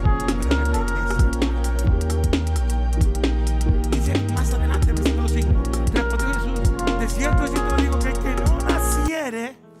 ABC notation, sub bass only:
X:1
M:4/4
L:1/16
Q:"Swing 16ths" 1/4=132
K:Bbdor
V:1 name="Sub bass" clef=bass
F,,,3 D,,3 F,,,4 B,,,6 | E,,6 B,,,8- B,,,2- | B,,,3 G,,3 B,,,2 D,,8 | B,,,6 F,,,8- F,,,2- |
F,,,3 D,,3 F,,,4 B,,,6 |]